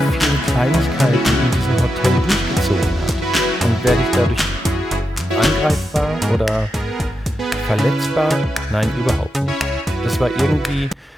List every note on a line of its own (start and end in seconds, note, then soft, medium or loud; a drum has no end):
0.00 0.13 C#3 loud
0.00 5.92 C#3 medium
0.00 5.92 E3 medium
0.00 1.48 G#3 medium
0.00 5.92 B3 medium
0.00 0.27 C#4 medium
0.00 0.27 E4 medium
0.00 1.50 E4 medium
0.00 0.27 B4 loud
0.09 kick medium
0.22 0.39 C#2 loud
0.22 snare medium
0.22 clap loud
0.22 clap medium
0.22 closed hi-hat medium
0.48 0.65 C#3 loud
0.48 0.80 C#4 medium
0.48 0.81 E4 medium
0.48 0.81 B4 medium
0.48 kick loud
0.48 closed hi-hat medium
0.74 0.91 C#2 loud
0.74 closed hi-hat medium
1.00 1.17 C#3 loud
1.00 clap medium
1.00 closed hi-hat medium
1.13 1.46 C#4 medium
1.13 1.46 E4 medium
1.13 1.46 F#4 loud
1.26 1.43 C#2 loud
1.26 snare loud
1.26 clap loud
1.26 clap medium
1.26 closed hi-hat medium
1.52 1.86 F#2 medium
1.52 5.92 F#3 medium
1.52 2.36 E4 medium
1.52 5.92 E4 loud
1.52 2.36 F#4 medium
1.52 2.36 B4 loud
1.52 kick loud
1.52 closed hi-hat medium
1.78 kick loud
1.78 closed hi-hat medium
2.05 2.21 F#2 loud
2.05 closed hi-hat medium
2.18 kick medium
2.30 2.48 F#1 loud
2.30 snare medium
2.30 clap loud
2.30 clap medium
2.30 closed hi-hat medium
2.56 2.74 F#2 loud
2.56 2.89 E4 medium
2.56 2.89 F#4 medium
2.56 2.89 B4 loud
2.56 kick medium
2.56 closed hi-hat medium
2.82 3.10 F#1 loud
2.82 kick loud
2.82 closed hi-hat medium
3.09 3.36 F#2 loud
3.09 kick loud
3.09 clap medium
3.09 closed hi-hat medium
3.22 3.54 E4 loud
3.22 3.54 F#4 medium
3.22 3.55 B4 loud
3.35 3.52 F#1 loud
3.35 snare medium
3.35 clap loud
3.35 clap medium
3.35 closed hi-hat medium
3.61 3.78 F#2 loud
3.61 closed hi-hat medium
3.87 4.04 F#1 loud
3.87 4.26 E4 medium
3.87 4.26 F#4 medium
3.87 4.26 G#4 loud
3.87 closed hi-hat medium
4.13 4.30 F#2 loud
4.13 closed hi-hat medium
4.26 kick medium
4.39 4.56 F#1 loud
4.39 snare medium
4.39 clap loud
4.39 clap medium
4.39 closed hi-hat medium
4.65 4.82 F#2 medium
4.65 4.98 E4 medium
4.65 4.98 F#4 medium
4.65 4.98 G#4 medium
4.65 kick medium
4.65 closed hi-hat medium
4.91 5.19 F#1 loud
4.91 closed hi-hat medium
5.17 5.34 F#2 loud
5.17 clap medium
5.17 closed hi-hat medium
5.30 5.63 E4 medium
5.30 5.63 F#4 medium
5.30 5.63 C#5 loud
5.43 5.61 F#1 loud
5.43 snare loud
5.43 clap loud
5.43 clap medium
5.43 closed hi-hat medium
5.70 5.87 F#2 loud
5.70 kick medium
5.70 open hi-hat medium
5.96 6.13 G#1 loud
5.96 6.35 B3 medium
5.96 6.35 G#4 medium
5.96 6.35 A#4 medium
5.96 kick loud
5.96 closed hi-hat medium
6.22 6.39 G#2 loud
6.22 closed hi-hat medium
6.35 kick medium
6.48 6.65 G#1 medium
6.48 finger snap loud
6.48 closed hi-hat medium
6.74 6.91 G#2 loud
6.74 7.06 B3 medium
6.74 7.07 G#4 medium
6.74 7.07 A#4 loud
6.74 kick medium
6.74 closed hi-hat medium
7.00 7.28 G#1 loud
7.00 kick loud
7.00 closed hi-hat medium
7.26 7.43 G#2 medium
7.26 kick medium
7.26 closed hi-hat medium
7.39 7.72 B3 loud
7.39 7.72 G#4 medium
7.39 7.72 B4 loud
7.52 7.69 G#1 loud
7.52 finger snap loud
7.52 closed hi-hat medium
7.78 8.12 C#3 loud
7.78 8.62 C#4 medium
7.78 8.62 E4 medium
7.78 8.62 B4 loud
7.78 closed hi-hat medium
8.04 closed hi-hat medium
8.31 8.48 C#3 loud
8.31 closed hi-hat medium
8.44 kick medium
8.56 8.74 C#2 medium
8.56 finger snap loud
8.56 closed hi-hat medium
8.82 9.00 C#3 loud
8.82 9.15 C#4 medium
8.82 9.15 E4 medium
8.82 9.15 B4 loud
8.82 kick medium
8.82 closed hi-hat medium
9.09 9.26 C#2 loud
9.09 closed hi-hat medium
9.35 9.52 C#3 loud
9.35 closed hi-hat medium
9.48 9.80 C#4 medium
9.48 9.81 E4 medium
9.48 9.81 C#5 loud
9.61 9.78 C#2 loud
9.61 finger snap loud
9.61 closed hi-hat medium
9.87 10.21 F#2 loud
9.87 10.70 E4 medium
9.87 10.71 F#4 medium
9.87 10.71 B4 loud
9.87 kick medium
9.87 closed hi-hat medium
10.13 kick loud
10.13 closed hi-hat medium
10.39 10.56 F#2 loud
10.39 closed hi-hat medium
10.52 kick medium
10.65 10.82 F#1 loud
10.65 finger snap loud
10.65 closed hi-hat medium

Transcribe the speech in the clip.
vielen Kleinigkeiten in diesem Hotel durchgezogen hat. Und werde ich dadurch angreifbar oder verletzbar? Nein, überhaupt nicht. Das war irgendwie,